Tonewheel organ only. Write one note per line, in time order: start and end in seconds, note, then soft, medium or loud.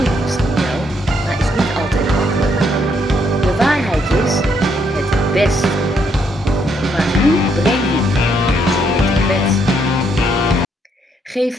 0.00 0.40 B3 medium
0.00 0.38 G4 loud
0.41 0.56 D3 soft
0.41 0.56 G3 soft
0.41 0.56 B3 soft
1.07 1.10 E5 medium
1.07 1.26 F5 loud
1.28 1.43 D5 medium
1.44 1.59 A#4 medium
1.58 1.61 E5 medium
1.62 1.77 F5 loud
1.78 1.93 D5 medium
1.92 2.57 D3 medium
1.92 2.57 G3 soft
1.92 2.58 B3 medium
1.92 2.10 A#4 medium
2.07 2.11 E5 medium
2.12 2.27 F5 loud
2.29 2.44 D5 medium
2.45 2.60 A#4 medium
2.61 2.90 D3 soft
2.61 2.91 G3 soft
2.61 3.11 B3 medium
2.61 3.60 G4 loud
3.11 3.49 D3 medium
3.11 3.49 G3 medium
3.11 3.49 B3 medium
3.92 3.97 D#5 medium
3.97 4.12 E5 loud
4.11 4.41 D3 soft
4.11 4.42 G3 soft
4.11 4.42 B3 medium
4.11 4.29 B4 medium
4.24 4.31 D#5 medium
4.29 4.45 E5 loud
4.46 4.62 B4 loud
4.64 6.11 G4 loud
5.11 5.92 D3 medium
5.11 5.92 G3 medium
5.11 5.93 B3 medium
6.45 6.62 D3 medium
6.45 6.62 G3 soft
6.45 6.63 B3 medium
7.14 7.31 C4 medium
7.14 7.32 D#4 medium
7.14 7.31 G#4 medium
7.32 10.65 B3 medium
7.32 10.65 D4 medium
7.32 10.65 G4 medium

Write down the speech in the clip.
je misschien wel, maar is niet altijd makkelijk. De waarheid is het beste. Maar hoe breng je die zonder te kwetsen? Geef